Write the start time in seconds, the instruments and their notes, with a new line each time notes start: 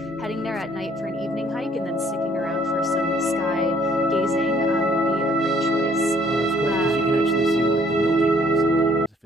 Already playing: synth drone C#2 C#3, analog synth pad C#4 E4 G#4, synth texture E5
0.66 analog synth pad C#5
8.21 analog synth pad B4